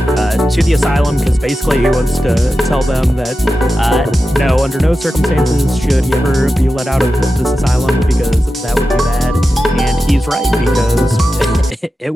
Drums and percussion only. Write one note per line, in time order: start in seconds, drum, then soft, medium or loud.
0.08 cross-stick medium
0.08 shaker soft
0.17 open hi-hat medium
0.31 shaker medium
0.39 shaker medium
0.52 shaker soft
0.61 kick loud
0.61 open hi-hat medium
0.74 shaker medium
0.83 cross-stick loud
0.83 shaker medium
0.96 kick loud
0.96 shaker soft
1.05 open hi-hat medium
1.18 shaker medium
1.27 kick loud
1.27 shaker medium
1.40 shaker soft
1.49 open hi-hat medium
1.61 shaker medium
1.71 cross-stick loud
1.71 shaker medium
1.84 shaker soft
1.93 cross-stick medium
1.93 open hi-hat medium
2.07 shaker medium
2.15 shaker medium
2.29 shaker soft
2.37 kick loud
2.37 open hi-hat loud
2.51 shaker medium
2.59 cross-stick loud
2.59 shaker medium
2.72 cross-stick medium
2.72 shaker soft
2.81 open hi-hat medium
2.95 shaker medium
3.03 kick loud
3.03 shaker medium
3.17 shaker soft
3.25 open hi-hat loud
3.39 shaker medium
3.47 cross-stick loud
3.47 shaker medium
3.61 cross-stick medium
3.61 shaker soft
3.69 open hi-hat medium
3.83 shaker medium
3.92 shaker medium
4.05 cross-stick soft
4.05 shaker soft
4.14 kick loud
4.14 open hi-hat loud
4.27 shaker medium
4.36 cross-stick loud
4.36 shaker medium
4.49 kick loud
4.49 shaker soft
4.58 open hi-hat medium
4.71 shaker medium
4.80 kick loud
4.80 shaker medium
4.93 shaker soft
5.02 open hi-hat loud
5.15 shaker medium
5.24 cross-stick loud
5.24 shaker medium
5.38 shaker soft
5.46 open hi-hat medium
5.59 shaker medium
5.68 shaker medium
5.82 shaker soft
5.90 kick loud
5.90 open hi-hat loud
6.03 shaker medium
6.12 cross-stick loud
6.12 shaker medium
6.25 cross-stick medium
6.25 shaker soft
6.34 open hi-hat medium
6.48 shaker medium
6.56 kick loud
6.56 shaker medium
6.69 shaker soft
6.78 open hi-hat loud
6.92 shaker medium
7.00 cross-stick loud
7.00 shaker medium
7.14 cross-stick medium
7.14 shaker soft
7.23 cross-stick medium
7.23 open hi-hat medium
7.36 kick medium
7.36 shaker medium
7.45 shaker medium
7.58 cross-stick soft
7.58 shaker soft
7.67 kick loud
7.67 open hi-hat loud
7.80 shaker medium
7.89 cross-stick loud
7.89 shaker medium
8.02 kick loud
8.02 shaker soft
8.11 open hi-hat medium
8.24 shaker medium
8.33 kick loud
8.33 closed hi-hat medium
8.33 shaker medium
8.46 shaker soft
8.55 open hi-hat loud
8.68 closed hi-hat medium
8.68 shaker medium
8.76 cross-stick loud
8.76 shaker medium
8.90 closed hi-hat soft
8.90 shaker soft
8.99 cross-stick medium
8.99 open hi-hat medium
9.13 shaker medium
9.21 closed hi-hat medium
9.21 shaker medium
9.35 shaker soft
9.43 kick loud
9.43 open hi-hat loud
9.56 closed hi-hat medium
9.56 shaker medium
9.65 cross-stick loud
9.65 shaker medium
9.78 cross-stick medium
9.78 closed hi-hat soft
9.78 shaker soft
9.87 open hi-hat medium
10.00 closed hi-hat soft
10.00 shaker medium
10.09 kick loud
10.09 closed hi-hat medium
10.09 shaker medium
10.23 shaker soft
10.31 open hi-hat loud
10.44 closed hi-hat medium
10.44 shaker medium
10.53 cross-stick loud
10.53 shaker medium
10.66 cross-stick medium
10.66 closed hi-hat soft
10.66 shaker soft
10.75 open hi-hat medium
10.89 shaker medium
10.97 closed hi-hat medium
10.97 shaker medium
11.11 cross-stick soft
11.11 shaker soft
11.19 kick loud
11.19 open hi-hat loud
11.33 closed hi-hat medium
11.33 shaker medium
11.41 cross-stick loud
11.41 shaker medium
11.55 kick loud
11.55 closed hi-hat soft
11.55 shaker soft
11.63 open hi-hat medium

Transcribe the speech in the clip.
Uh, to the asylum because basically he wants to tell them that uh, no, under no circumstances should he ever be let out of this asylum because that would be bad. And he's right because it